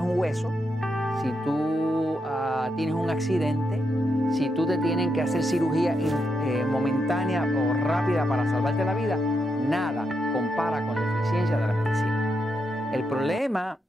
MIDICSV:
0, 0, Header, 1, 3, 480
1, 0, Start_track
1, 0, Key_signature, 0, "minor"
1, 0, Tempo, 882353
1, 689, Time_signature, 4, 2, 24, 8
1, 7280, End_track
2, 0, Start_track
2, 0, Title_t, "Pedal steel guitar"
2, 0, Program_c, 0, 26
2, 0, Note_on_c, 0, 69, 70
2, 191, Note_off_c, 0, 69, 0
2, 450, Note_on_c, 0, 67, 80
2, 672, Note_off_c, 0, 67, 0
2, 688, Note_on_c, 0, 69, 100
2, 1646, Note_off_c, 0, 69, 0
2, 1652, Note_on_c, 0, 69, 81
2, 2349, Note_off_c, 0, 69, 0
2, 2625, Note_on_c, 0, 71, 87
2, 2849, Note_off_c, 0, 71, 0
2, 2851, Note_on_c, 0, 69, 85
2, 3331, Note_on_c, 0, 67, 77
2, 3344, Note_off_c, 0, 69, 0
2, 3553, Note_off_c, 0, 67, 0
2, 3565, Note_on_c, 0, 72, 97
2, 4041, Note_off_c, 0, 72, 0
2, 4043, Note_on_c, 0, 69, 91
2, 4281, Note_on_c, 0, 67, 73
2, 4293, Note_off_c, 0, 69, 0
2, 4532, Note_off_c, 0, 67, 0
2, 4533, Note_on_c, 0, 69, 80
2, 5229, Note_off_c, 0, 69, 0
2, 5500, Note_on_c, 0, 69, 99
2, 5963, Note_off_c, 0, 69, 0
2, 5965, Note_on_c, 0, 71, 109
2, 6449, Note_off_c, 0, 71, 0
2, 6451, Note_on_c, 0, 69, 86
2, 7280, Note_off_c, 0, 69, 0
2, 7280, End_track
3, 0, Start_track
3, 0, Title_t, "Ambient pad"
3, 0, Program_c, 1, 92
3, 0, Note_on_c, 1, 45, 69
3, 0, Note_on_c, 1, 52, 66
3, 0, Note_on_c, 1, 59, 58
3, 0, Note_on_c, 1, 69, 64
3, 0, Note_on_c, 1, 81, 69
3, 685, Note_off_c, 1, 52, 0
3, 690, Note_off_c, 1, 59, 0
3, 935, Note_on_c, 1, 57, 84
3, 1323, Note_on_c, 1, 60, 75
3, 1544, Note_on_c, 1, 62, 75
3, 4529, Note_off_c, 1, 60, 0
3, 7280, Note_off_c, 1, 45, 0
3, 7280, Note_off_c, 1, 57, 0
3, 7280, Note_off_c, 1, 62, 0
3, 7280, Note_off_c, 1, 69, 0
3, 7280, Note_off_c, 1, 81, 0
3, 7280, End_track
0, 0, End_of_file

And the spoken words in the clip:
un hueso, si tú ah, tienes un accidente, si tú te tienen que hacer cirugía eh, momentánea o rápida para salvarte la vida, nada compara con la eficiencia de la medicina. El problema